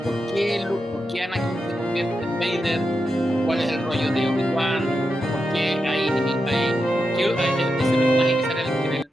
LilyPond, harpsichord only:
<<
  \new Staff \with { instrumentName = "Harpsichord" } { \time 3/4 \key bes \dorian \tempo 4 = 140 <f' bes'>4 <f' bes'>2 | <des' f'>2. | <c' f'>4 <c' f'>2 | <c' ees'>2. |
<bes ees'>2. | <bes des' f'>2. | <c' ees'>2 <c' ees'>4 | }
  \new Staff \with { instrumentName = "Harpsichord" } { \clef bass \time 3/4 \key bes \dorian bes,2~ bes,8 r8 | bes,2. | aes,2 bes,4 | c2 des4 |
ees2 c4 | bes,2 des4 | c4. r8 des4 | }
>>